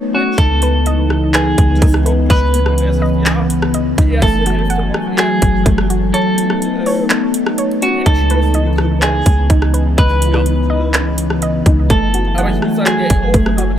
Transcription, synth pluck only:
Already playing: C#5
0.14 C#4
0.38 D#4
0.63 B4
0.87 D#5
1.34 B4
1.82 D#4
2.06 B4
2.30 D#5
3.02 D#5
3.74 D#5
3.98 D#4
4.22 A3
4.46 F#4
4.70 F#5
5.17 F#4
5.66 A3
5.90 F#4
6.14 C#5
6.86 C#5
7.58 C#5
7.82 C#4
8.06 D#4
8.31 B4
8.55 D#5
9.02 B4
9.50 D#4
9.74 B4
9.98 D#5
10.70 D#5
11.42 D#5
11.66 D#4
11.90 A3
12.15 F#4
12.38 F#5
12.86 F#4
13.34 A3
13.58 F#4

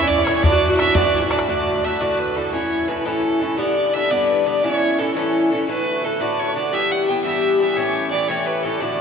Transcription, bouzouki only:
0.00 E3 C#4 E4
0.18 E3 C#4 E4
0.26 A2 E3 C#4 E4
0.42 A2 E3 D4 F#4
0.52 E3 D4 F#4
0.69 E3 D4 F#4
0.78 A2 E3 D4 F#4
0.95 A2 E3 D4 F#4
1.04 E3 D4 F#4
1.21 E3 D4 F#4
1.30 A2 E3 D4 F#4
1.47 A2 D3 A3 F#4
1.83 A2 D3 A3 F#4
1.99 A2 D3 A3 F#4
2.35 A2 D3 A3 F#4
2.52 A2 E3 C#4 E4
2.88 A2 E3 C#4 E4
3.05 A2 E3 C#4 E4
3.41 A2 E3 C#4 E4
3.57 G2 D3 B3 D4
3.93 G2 D3 B3 D4
4.10 G2 D3 B3 D4
4.45 G2 D3 B3 D4
4.63 A2 E3 C#4 E4
4.98 A2 E3 C#4 E4
5.15 A2 E3 C#4 E4
5.50 A2 E3 C#4 E4
5.68 A2 D3 A3 F#4
6.03 A2 D3 A3 F#4
6.20 A2 D3 A3 F#4
6.55 A2 D3 A3 F#4
6.72 G2 E3 B3 G4
7.08 G2 E3 B3 G4
7.24 G2 E3 B3 G4
7.59 G2 E3 B3 G4
7.77 A2 E3 C#4 G4
8.12 A2 E3 C#4 G4
8.29 A2 E3 C#4 G4
8.64 A2 E3 C#4 G4
8.81 A2 D3 A3 F#4

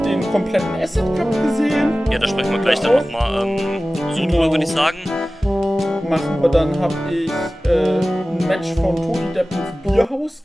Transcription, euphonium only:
Already playing: C#4
0.20 A3
0.95 F#3
1.22 A#3
1.32 A3
1.69 A3
2.05 A3
2.24 G3
3.24 G3
3.80 E3
3.96 D3
4.17 E3
4.34 E3
5.45 G3
6.01 E3
6.18 D3
6.38 C#3
6.54 D3
7.68 F#3
8.24 E3
8.41 D#3
8.54 F#3
8.58 E3
8.75 E3
9.86 G3

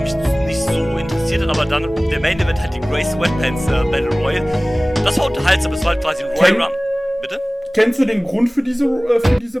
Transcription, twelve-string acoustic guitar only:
Already playing: A3 C#4 E4
0.25 G#4
0.68 C#4
1.10 E4
1.96 E4
2.39 G#2
2.82 D#4
3.25 B3
3.68 G#4
4.11 F#3
4.54 D#4
4.96 G#4
5.39 D#4
9.25 G#2

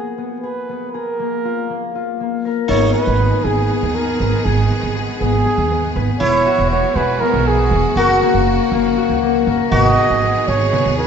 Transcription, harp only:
Already playing: B3 F#4 G#4
0.18 B3
0.43 G#4
0.69 B3
0.94 G#4
1.20 A#3
1.45 F4
1.70 A#3
1.95 F4
2.20 A#3
2.45 A#4
2.70 B3
2.95 G#4
3.20 B3
3.46 G#4
3.71 B3
3.95 G#4
4.21 B3
4.46 G#4
4.71 B3
4.96 G#4
5.21 B3
5.46 G#4
5.71 B3
5.96 B4
6.21 B3
6.46 F#4
6.72 B3
6.97 G#4
7.21 B3
7.47 G#4
7.72 B3
7.97 A#4
8.22 A#3
8.47 F#4
8.73 A#3
8.98 F#4
9.23 A#3
9.48 A#4
9.73 B3
9.99 G#4
10.23 B3
10.49 G#4
10.74 B3
10.99 G#4

